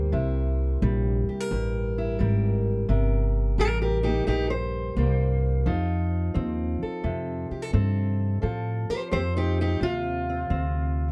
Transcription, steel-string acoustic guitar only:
0.00 0.13 G2 medium
0.00 0.82 G3 medium
0.00 2.90 A#3 soft
0.00 1.05 C5 loud
0.12 1.51 C3 medium
0.12 1.97 E4 medium
0.83 2.18 G3 medium
1.29 1.40 G4 soft
1.40 2.18 A#4 soft
1.51 2.89 G2 medium
1.98 2.87 E4 soft
2.19 2.86 G3 medium
2.19 2.86 A#4 soft
2.89 4.27 C3 medium
2.89 3.58 A#4 soft
3.59 4.96 G3 medium
3.59 3.66 G4 loud
3.59 3.81 A#4 loud
3.82 3.97 G4 medium
3.82 4.05 A#4 medium
4.03 4.97 A#3 soft
4.03 4.26 D#4 medium
4.03 4.26 G4 loud
4.27 5.66 G2 medium
4.27 4.50 D#4 medium
4.27 4.50 G4 loud
4.50 6.58 C5 loud
4.97 5.64 G3 medium
4.97 5.67 A#3 soft
5.66 8.41 F3 medium
5.66 8.40 D#4 medium
6.34 7.73 C4 medium
6.83 7.51 A4 soft
7.04 8.42 C3 medium
7.51 7.62 G4 soft
7.62 7.73 A4 soft
7.73 9.12 C4 medium
7.73 8.40 A4 soft
8.42 11.11 F3 medium
8.42 8.90 A4 medium
8.90 9.01 G4 medium
8.90 9.11 C5 loud
9.11 10.29 C4 medium
9.11 9.19 G4 medium
9.11 9.35 C5 loud
9.37 9.59 D#4 medium
9.37 9.59 G4 loud
9.61 9.83 D#4 medium
9.61 9.83 G4 medium
9.82 11.11 C3 medium
9.82 11.11 F4 loud
10.29 10.50 C4 soft
10.50 11.11 C4 medium

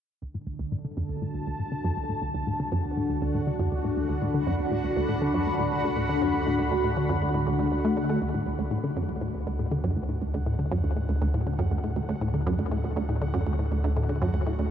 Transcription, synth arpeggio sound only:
0.22 0.30 D2 medium
0.34 0.43 A2 medium
0.47 0.58 D2 medium
0.59 0.64 D2 medium
0.72 0.80 A2 medium
0.85 0.90 D3 medium
0.97 1.05 F#2 medium
1.09 1.18 D2 medium
1.22 1.30 A2 medium
1.34 1.46 D2 medium
1.47 1.52 D2 medium
1.59 1.68 A2 medium
1.72 1.77 D3 medium
1.84 1.93 F#2 medium
1.97 2.05 D2 medium
2.09 2.18 A2 medium
2.22 2.33 D2 medium
2.34 2.40 D2 medium
2.47 2.56 A2 medium
2.60 2.65 D3 medium
2.72 2.80 F#2 medium
2.85 2.93 D2 medium
2.97 3.05 A2 medium
3.10 3.21 D2 medium
3.22 3.27 D2 medium
3.35 3.43 A2 medium
3.47 3.52 D3 medium
3.59 3.68 F#2 medium
3.72 3.80 D2 medium
3.84 3.93 A2 medium
3.97 4.08 D2 medium
4.09 4.14 D2 medium
4.22 4.30 A2 medium
4.34 4.39 D3 medium
4.47 4.55 F#2 loud
4.59 4.68 D2 medium
4.72 4.80 A2 medium
4.84 4.95 D2 medium
4.97 5.02 D2 medium
5.09 5.18 A2 medium
5.22 5.27 D3 medium
5.34 5.43 F#2 medium
5.47 5.55 D2 medium
5.59 5.68 A2 medium
5.72 5.83 D2 medium
5.84 5.89 D2 medium
5.97 6.05 A2 medium
6.09 6.14 D3 medium
6.22 6.30 F#2 medium
6.34 6.43 D2 medium
6.47 6.55 A2 medium
6.59 6.71 D2 medium
6.72 6.77 D2 loud
6.84 6.93 A2 medium
6.97 7.02 D3 medium
7.09 7.18 F#2 medium
7.22 7.30 D2 medium
7.34 7.43 A2 medium
7.47 7.52 D2 medium
7.59 7.68 D2 medium
7.72 7.80 D2 medium
7.85 7.93 A3 medium
7.97 8.09 D3 medium
8.09 8.21 A3 medium
8.22 8.30 D2 medium
8.34 8.43 A2 medium
8.46 8.58 D2 medium
8.59 8.64 D2 medium
8.71 8.80 A2 medium
8.84 8.89 D3 medium
8.96 9.05 F#2 medium
9.09 9.18 D2 medium
9.21 9.30 A2 medium
9.34 9.46 D2 medium
9.47 9.52 D2 loud
9.59 9.68 A2 medium
9.71 9.77 D3 medium
9.84 9.93 F#2 medium
9.96 10.05 D2 medium
10.09 10.18 A2 medium
10.22 10.33 D2 medium
10.34 10.39 D2 loud
10.46 10.55 A2 medium
10.59 10.64 D3 medium
10.72 10.80 F#2 loud
10.84 10.93 D2 medium
10.97 11.05 A2 medium
11.09 11.20 D2 medium
11.22 11.27 D2 loud
11.34 11.43 A2 medium
11.47 11.52 D3 medium
11.59 11.68 F#2 medium
11.71 11.80 D2 medium
11.84 11.93 A2 medium
11.96 12.08 D2 medium
12.09 12.14 D2 medium
12.21 12.30 A2 medium
12.34 12.39 D3 medium
12.47 12.55 F#2 loud
12.59 12.68 D2 medium
12.71 12.80 A2 medium
12.84 12.95 D2 medium
12.96 13.02 D2 loud
13.09 13.18 A2 medium
13.22 13.27 D3 medium
13.34 13.43 F#2 medium
13.47 13.55 D2 medium
13.59 13.68 A2 medium
13.72 13.83 D2 medium
13.84 13.89 D2 loud
13.97 14.05 A2 medium
14.09 14.14 D3 medium
14.22 14.30 F#2 medium
14.34 14.43 D2 medium
14.46 14.55 A2 medium
14.59 14.70 D2 medium

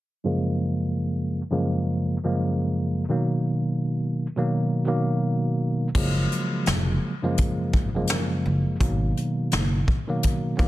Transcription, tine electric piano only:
0.24 1.40 F#2 medium
0.24 1.40 C#3 medium
0.24 1.41 F3 medium
0.24 1.41 G#3 medium
0.24 1.41 A#3 medium
1.51 2.16 F#2 medium
1.51 2.16 C#3 medium
1.51 2.17 F3 medium
1.51 2.17 G#3 medium
1.51 2.17 A#3 medium
2.23 3.03 F#2 medium
2.23 3.04 C#3 medium
2.23 3.04 F3 medium
2.23 3.04 G#3 medium
2.23 3.04 A#3 medium
3.09 4.26 B2 medium
3.09 4.26 D#3 medium
3.09 4.26 F#3 medium
3.09 4.27 A#3 medium
4.36 4.84 B2 medium
4.36 4.84 D#3 medium
4.36 4.84 F#3 medium
4.36 4.85 A#3 medium
4.86 5.87 B2 medium
4.86 5.87 D#3 medium
4.86 5.88 F#3 medium
4.86 5.88 A#3 loud
5.95 7.12 C#3 medium
5.95 7.12 F3 medium
5.95 7.12 F#3 medium
5.95 7.13 G#3 medium
5.95 7.13 A#3 medium
7.22 7.87 F#2 medium
7.22 7.88 C#3 medium
7.22 7.88 F3 medium
7.22 7.88 G#3 medium
7.22 7.89 A#3 medium
7.95 8.75 F#2 medium
7.95 8.75 C#3 medium
7.95 8.75 F3 medium
7.95 8.76 G#3 medium
7.95 8.76 A#3 medium
8.80 9.97 B2 medium
8.80 9.97 D#3 medium
8.80 9.98 F#3 medium
8.80 9.98 A#3 medium
10.07 10.55 B2 medium
10.07 10.55 D#3 medium
10.07 10.56 F#3 medium
10.07 10.56 A#3 loud
10.57 10.68 D#3 medium
10.57 10.68 F#3 medium
10.57 10.68 A#3 loud
10.57 10.68 B3 medium

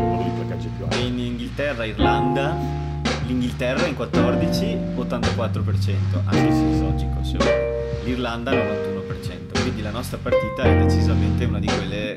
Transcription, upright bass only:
0.00 1.95 A#1 medium
1.98 4.10 D2 medium
4.14 5.19 G1 medium
5.23 6.29 G2 medium
6.33 8.44 C2 medium
8.48 9.52 G1 medium
9.56 10.58 F#1 medium
10.63 12.05 F1 medium

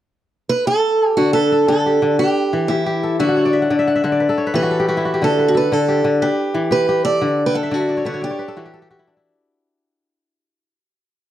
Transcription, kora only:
1.18 1.67 D3 medium
1.35 2.19 B4 medium
1.52 2.84 A4 medium
1.68 2.01 D3 medium
1.86 2.69 G4 medium
2.02 2.24 D3 medium
2.19 3.42 B4 medium
2.53 3.25 E3 medium
2.70 2.86 G4 medium
2.86 3.35 G4 medium
3.03 4.29 A4 medium
3.19 3.69 D3 medium
3.19 3.52 E5 medium
3.29 3.62 F#5 medium
3.37 3.76 C#5 medium
3.45 3.70 D5 medium
3.53 3.78 E5 medium
3.62 3.87 F#5 medium
3.70 4.03 D3 medium
3.70 4.12 D5 medium
3.79 3.95 E5 medium
3.87 4.04 F#5 medium
3.95 4.99 E5 medium
4.04 4.25 D3 medium
4.04 4.60 F#5 medium
4.12 4.44 D5 medium
4.20 4.46 B4 medium
4.29 4.71 A4 medium
4.38 5.28 C#5 medium
4.47 5.38 B4 medium
4.54 5.26 E3 medium
4.54 4.79 G4 medium
4.63 4.86 F#4 medium
4.71 5.54 A4 medium
4.80 4.88 G4 medium
4.88 5.05 F#4 medium
4.88 5.13 G4 medium
4.97 6.54 E4 medium
5.05 5.94 F#4 medium
5.14 5.88 G4 medium
5.22 5.71 D3 medium
5.39 6.21 B4 medium
5.55 6.86 A4 medium
5.72 6.03 D3 medium
5.88 6.70 G4 medium
6.04 6.26 D3 medium
6.22 7.45 B4 medium
6.54 7.27 E3 medium
6.71 6.88 G4 medium
6.89 7.61 G4 medium
7.05 8.37 A4 soft
7.21 7.70 D3 medium
7.46 8.40 G5 medium
7.55 8.51 F#5 medium
7.63 7.79 E5 medium
7.71 8.04 D3 medium
7.71 7.88 D5 medium
7.80 8.83 E5 medium
7.89 8.20 D5 medium
7.97 8.13 C#5 medium
8.05 8.28 D3 medium
8.05 8.38 B4 medium
8.14 8.30 C#5 medium
8.22 9.32 D5 medium
8.30 9.13 C#5 medium
8.39 9.62 B4 medium
8.48 8.73 A4 medium
8.56 9.29 E3 medium
8.56 8.88 F#4 medium
8.66 8.81 G4 medium
8.73 10.05 A4 medium
8.82 8.90 G4 medium
8.90 10.37 F#4 medium
8.90 10.32 G4 medium
8.99 9.16 E4 medium
9.07 10.75 D4 medium
9.17 10.73 E4 medium

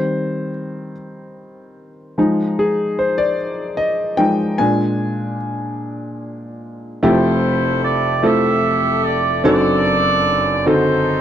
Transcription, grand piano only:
0.00 0.92 D#3 soft
0.00 0.92 G3 soft
0.00 0.92 C4 medium
0.00 0.50 C5 medium
2.18 3.35 F3 soft
2.18 3.35 G#3 soft
2.18 3.35 D#4 medium
2.59 2.96 G#4 medium
2.99 3.19 C5 medium
3.18 3.75 D5 medium
3.77 4.20 D#5 medium
4.17 4.55 F3 soft
4.17 4.55 G#3 soft
4.17 4.55 D#4 soft
4.17 4.27 G5 medium
4.58 6.98 A#2 medium
4.58 6.98 G#3 soft
4.58 6.98 D4 medium
4.58 5.36 G#5 medium
7.03 9.41 F1 medium
7.03 9.41 F2 medium
7.03 7.84 F3 medium
7.03 7.84 A3 medium
7.03 7.84 C4 medium
7.03 7.84 E4 medium
7.03 7.84 G4 medium
8.23 9.04 A3 medium
8.23 9.04 C4 medium
8.23 9.05 E4 medium
8.23 9.04 F4 medium
8.23 9.05 A4 medium
9.44 11.21 F#1 medium
9.44 11.21 F#2 medium
9.44 10.25 C4 medium
9.44 10.25 D4 medium
9.44 10.26 D#4 medium
9.44 10.26 F#4 medium
9.44 10.26 A4 loud
10.66 11.21 D3 medium
10.66 11.21 C4 medium
10.66 11.21 D#4 medium
10.66 11.21 F#4 medium
10.66 11.21 A4 medium

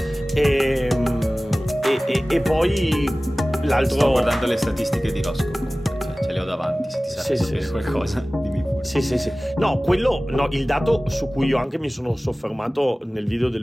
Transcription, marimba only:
0.45 0.64 G#4 medium
0.91 1.10 D#5 medium
1.22 1.32 C#5 medium
1.68 1.78 D#5 medium
2.00 2.09 C#5 medium
2.31 2.40 C#5 medium
2.46 2.56 A#4 loud
2.92 3.12 G#4 medium
3.39 3.58 D#5 medium
3.70 3.79 C#5 medium
4.16 4.26 D#5 medium
4.47 4.57 C#5 medium
4.78 4.87 C#5 medium
4.93 5.03 A#4 loud
5.40 5.59 G#4 medium
5.86 6.05 D#5 medium
6.17 6.27 C#5 medium
6.64 6.73 D#5 medium
6.94 7.04 C#5 medium
7.25 7.35 C#5 medium
7.40 7.50 A#4 medium
7.87 8.06 G#4 medium
8.34 8.53 D#5 medium
8.65 8.74 C#5 medium
9.11 9.21 D#5 medium
9.42 9.51 C#5 medium
9.73 9.83 C#5 medium
9.88 9.98 A#4 loud
10.35 10.54 G#4 medium
10.81 11.00 D#5 medium
11.12 11.22 C#5 medium
11.58 11.64 D#5 medium

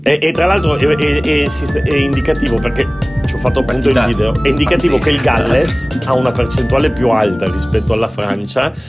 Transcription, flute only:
0.35 0.56 D6 loud
0.57 0.78 E6 medium
0.80 1.22 F6 medium
1.24 1.45 F6 medium
1.46 1.67 G6 medium
1.69 1.90 A6 medium
1.91 2.12 A6 medium
2.13 2.34 A#6 loud
2.35 2.56 A6 medium
2.57 2.99 G6 medium
3.01 3.23 A#6 medium
3.24 3.45 A6 medium
3.46 3.67 G6 medium
3.69 3.90 G6 medium
3.91 4.12 C#6 loud
4.13 4.34 D6 medium
4.35 4.77 E6 loud
4.80 5.01 E6 medium
5.02 5.23 G6 medium
5.24 5.45 A6 medium
5.47 5.68 A6 medium
5.69 5.90 A#6 loud
5.91 6.12 G6 medium
6.13 6.55 F6 medium
6.57 6.78 A6 medium
6.79 7.04 G6 medium
7.24 7.45 F6 medium
7.46 7.67 F#6 medium

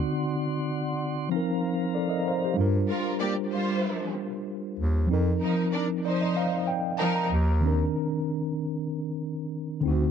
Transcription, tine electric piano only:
0.00 1.25 D3 medium
0.00 1.27 C4 medium
0.00 1.28 D#4 medium
0.00 1.29 F#4 medium
1.29 2.54 F3 medium
1.29 2.55 C4 medium
1.34 2.56 D#4 medium
1.34 1.96 A#4 medium
1.95 2.11 A4 medium
1.95 2.11 D5 medium
2.09 2.24 A#4 medium
2.09 2.24 D#5 medium
2.28 2.43 C5 medium
2.28 2.43 F5 medium
2.44 2.74 G4 medium
2.44 2.74 C5 medium
2.54 5.04 G3 medium
2.54 5.05 D4 medium
2.59 5.07 F4 medium
2.59 5.08 A#4 medium
5.06 7.25 F3 medium
5.06 7.26 C4 medium
5.11 7.28 D#4 medium
5.11 7.29 A#4 medium
6.05 6.21 D5 medium
6.21 6.35 D#5 medium
6.37 6.66 F5 medium
6.67 6.97 G5 medium
6.99 7.15 A5 medium
7.16 7.59 A#5 medium
7.60 9.79 D#3 medium
7.60 9.80 C4 medium
7.65 9.81 D4 medium
7.65 9.82 A#4 medium
9.81 10.11 D3 medium
9.81 10.11 C4 medium
9.85 10.11 D#4 medium
9.85 10.11 F#4 medium

